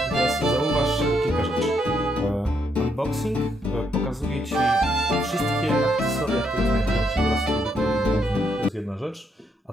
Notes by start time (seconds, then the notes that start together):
Already playing: E5
0.10 D2 D3 F3 C4 D4 A4 D5
0.14 F5
0.40 D3 F3 C4 D4 A4 D5
0.57 A4 D5
0.68 A1 D3 F3 C4 D4 A4
0.98 D3 F3 C4 D4 F4 A4
1.27 E2 E3 B3 D4 G#4
1.31 G#4 B4
1.48 G#4 B4
1.56 E3 B3 D4 E4 G#4
1.62 A4
1.77 G#4 B4
1.85 B1 E3 B3 D4 G#4
2.16 E3 B3 D4 G#4
2.45 D2 D3 A3 C4 F#4 A4
2.75 D3 A3 C4 F#4 A4
3.04 A1 D3 A3 C4 F#4 A4
3.35 D3 A3 C4 F#4 A4
3.62 G1 G3 B3 D4 A4
3.93 G3 B3 D4 A4
4.21 D2 G3 B3 D4 A4
4.51 G3 B3 D4 A4 D5 G5
4.80 D2 D3 F3 C4 D4 A4 F5 A5
5.09 D3 F3 C4 D4 A4 D5 F5
5.28 D5 F5
5.39 A1 D3 F3 C4 D4 A4
5.68 D3 F3 C4 D4 A4 C5
5.98 C2 C3 G3 A#3 E4 G4 C5 E5
6.15 C5 E5
6.27 C3 G3 A#3 E4 G4 A#4 D5
6.44 C5 E5
6.56 G1 C3 G3 A#3 E4 G4
6.85 C3 G3 A#3 E4 G4 C5 E5
7.16 D2 D3 A3 C4 F#4 A4 D5 F#5
7.46 D3 A3 C4 F#4 A4 D5
7.64 B4 D5
7.75 B1 D3 A3 C4 F#4 A4 C5
8.04 A1 D3 A3 C4 F#4 A4
8.22 G4 B4
8.34 G1 D3 G3 B3 D4 G4
8.63 D3 G3 B3 D4 G4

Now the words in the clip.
I teraz zauważ kilka rzeczy. E, unboxing e, pokazuje Ci wszystkie akcesoria, które znajdują się wraz z produktem tym głównym, to jest jedna rzecz, a